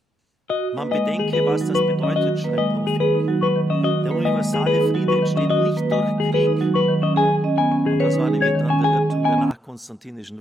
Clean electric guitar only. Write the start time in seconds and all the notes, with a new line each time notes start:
0.50 D#5
0.92 D#5
1.19 G#4
1.33 B4
1.75 B4
2.03 D#5
2.16 D#5
2.58 D#5
2.87 G#4
3.00 B4
3.43 B4
3.70 D#5
3.84 D#5
4.25 D#5
4.54 G#4
4.66 B4
5.08 B4
5.37 D#5
5.51 D#5
5.92 D#5
6.20 G#4
6.34 B4
6.75 B4
7.03 D#5
7.17 G#5
7.58 G#5
7.86 G#4
8.00 C#5
8.42 C#5
8.70 G#5
8.84 G#5
9.25 G#5